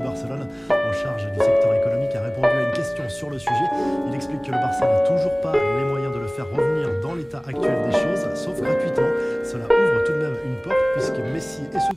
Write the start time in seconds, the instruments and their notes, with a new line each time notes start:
Already playing: upright bass D2, grand piano C#3 E3 F#3 A3 E5 F#5
0.37 upright bass A2
0.69 upright bass A1, grand piano D5
1.37 grand piano G#3 E4 C#5
2.43 grand piano D5
2.73 upright bass A#1
3.47 grand piano G#5
3.71 grand piano D4
3.75 grand piano F#3 G#3
3.82 grand piano C#4
4.46 muted upright bass stroke
4.53 grand piano F#5
4.79 upright bass F#1, grand piano C#5
5.54 grand piano G#4
6.55 upright bass C#2, grand piano A#4
6.87 upright bass D#2
7.53 grand piano D3 F3
7.61 grand piano G3 A#3 D#5
7.90 upright bass D2, grand piano D5
8.58 grand piano G3 A#3 C4
8.65 grand piano C5
8.96 upright bass A#2, grand piano A#4
9.70 grand piano A#4
10.70 grand piano C5
10.97 grand piano D#3 G3
11.03 upright bass F2, grand piano A3
11.08 grand piano C4
11.75 grand piano G5